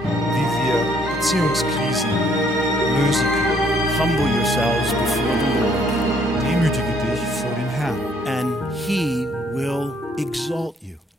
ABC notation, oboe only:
X:1
M:3/4
L:1/16
Q:1/4=86
K:Eb
V:1 name="Oboe"
B6 c3 B G A | B6 c2 G4 | A4 B A G2 F4 | E8- E2 z2 |
g2 g2 g2 g2 g2 g2 |]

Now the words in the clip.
wie wir Beziehungskrisen lösen können. Humble yourselves before the Lord, Demütige dich vor dem Herrn and he will exalt you.